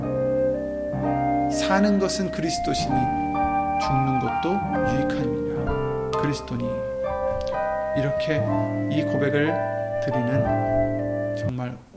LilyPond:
<<
  \new Staff \with { instrumentName = "Flute" } { \time 3/4 \key c \minor \tempo 4 = 64 c''8 d''8 f''8 ees''8 ees''8 f''8 | \key a \minor g''2 c''8 bes'8 | a'8 r8 c''4 ees''4 | e''8 d''8 d''4 e''8 d''8 | }
  \new Staff \with { instrumentName = "Harp" } { \time 3/4 \key c \minor <aes' bes' c'' ees'' bes''>4 <bes' ees'' g'' bes''>2 | \key a \minor <bes' ees'' g'' bes''>8 <d'' g'' bes'' d'''>8 <ees'' a'' c''' ees'''>8 <f'' bes'' d''' f'''>8 <g'' c''' ees''' g'''>4 | <f'' b'' d''' f'''>8 <ees'' a'' c''' ees'''>4 <d'' g'' b'' d'''>8 <b' ees'' g'' b''>4 | <c'' f'' a'' c'''>4 \tuplet 3/2 { <b' e'' g'' b''>4 <a' d'' f'' a''>8 } <g' c'' e'' g''>4 | }
  \new Staff \with { instrumentName = "Harp" } { \time 3/4 \key c \minor <c, g bes d' g'>4 <c, g bes d' g'>2 | \key a \minor <ees, g bes d' g'>2 <ees, g bes d' g'>4 | <c, g a c' g'>2. | <a, g a b d'>2 <a, g a b d'>4 | }
>>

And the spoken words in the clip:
사는 것은 그리스도시니 죽는 것도 유익함이라. 그리스도니 이렇게 이 고백을 드리는 정말